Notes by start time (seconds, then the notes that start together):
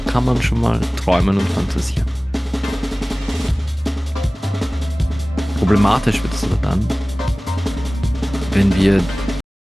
Already playing: C4 E4 F4 D5
0.06 A1, snare, open hi-hat
0.17 snare
0.25 snare, closed hi-hat
0.35 snare, open hi-hat
0.44 C2, kick, closed hi-hat
0.54 snare
0.63 closed hi-hat
0.74 closed hi-hat
0.82 snare, closed hi-hat
0.93 snare
1.01 closed hi-hat
1.11 A#3 D4 D#4 C5, snare
1.20 kick, closed hi-hat
1.31 snare
1.39 F2 A#3 D4 D#4 C5, snare, closed hi-hat
1.44 snare, closed hi-hat
1.49 snare, closed hi-hat
1.53 snare, closed hi-hat
1.58 G1, snare, closed hi-hat
1.68 C2, snare
1.77 snare, closed hi-hat
1.88 closed hi-hat
1.96 C2, kick, closed hi-hat
2.06 snare
2.15 closed hi-hat
2.34 snare, open hi-hat
2.45 snare
2.53 snare, closed hi-hat
2.63 A#3 D4 D#4 C5, snare, closed hi-hat
2.68 snare, closed hi-hat
2.72 G1, snare, closed hi-hat, reverse cymbal
2.83 snare, closed hi-hat
2.91 G1, snare, closed hi-hat
3.01 snare, closed hi-hat
3.10 G1, snare, closed hi-hat
3.20 snare
3.28 F2, snare, closed hi-hat
3.34 snare, closed hi-hat
3.40 G1, snare, closed hi-hat
3.44 snare, closed hi-hat
3.48 D2 F3 C4 D5 E5, kick, closed hi-hat
3.58 snare
3.67 closed hi-hat
3.77 closed hi-hat
3.85 snare, closed hi-hat
3.96 snare
4.06 closed hi-hat
4.15 C4 E4 F4 D5, snare
4.23 kick, closed hi-hat
4.34 snare
4.42 G2 C4 E4 F4 D5, snare, closed hi-hat
4.53 snare
4.61 A1, snare, closed hi-hat
4.72 D2, snare
4.81 snare, closed hi-hat
4.90 closed hi-hat
5.00 D2, kick, closed hi-hat
5.10 snare
5.19 closed hi-hat
5.37 snare, open hi-hat
5.48 snare
5.57 snare, closed hi-hat
5.67 C4 E4 F4 D5, snare
5.75 A1, snare, closed hi-hat
5.81 snare, closed hi-hat
5.86 snare, closed hi-hat
5.90 snare, closed hi-hat
5.95 D1, snare, closed hi-hat
6.05 snare
6.14 A1, snare, open hi-hat
6.24 snare
6.32 snare, closed hi-hat
6.43 snare, open hi-hat
6.51 C2 D#3 A#3 C4, kick, closed hi-hat
6.62 snare
6.71 closed hi-hat
6.81 closed hi-hat
6.90 snare, closed hi-hat
7.00 snare
7.09 closed hi-hat
7.19 A#3 D4 D#4 C5, snare
7.28 kick, closed hi-hat
7.37 snare
7.46 F2 A#3 D4 D#4 C5, snare, closed hi-hat
7.57 snare
7.65 G1, snare, closed hi-hat
7.76 C2, snare
7.85 snare, closed hi-hat
7.95 closed hi-hat
8.03 C2, kick, closed hi-hat
8.14 snare
8.22 snare, closed hi-hat
8.33 snare, closed hi-hat
8.41 snare, closed hi-hat
8.52 snare, closed hi-hat
8.60 snare, closed hi-hat
8.71 A#3 D4 D#4 C5, snare, closed hi-hat
8.79 G1, snare, closed hi-hat
8.90 snare
8.98 G1, snare, open hi-hat
9.09 A#3 D4 D#4 C5, snare
9.18 G1 A#3 D4 D#4 C5, snare, closed hi-hat
9.28 snare, open hi-hat
9.36 snare